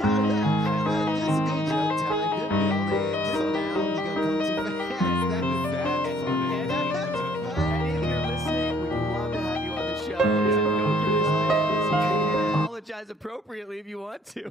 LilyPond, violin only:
\new Staff \with { instrumentName = "Violin" } { \time 3/4 \key ees \major \tempo 4 = 72 c'16 ees'16 aes'16 c''16 aes'16 ees'16 c'16 ees'16 aes'16 c''16 aes'16 ees'16 | ees'16 g'16 bes'16 ees''16 bes'16 g'16 ees'16 g'16 bes'16 ees''16 bes'16 g'16 | f'16 bes'16 c''16 d''16 c''16 bes'16 f'16 bes'16 c''16 d''16 c''16 bes'16 | g'16 bes'16 ees''16 g''16 ees''16 bes'16 g'16 bes'16 ees''16 g''16 ees''16 bes'16 |
c''2. | }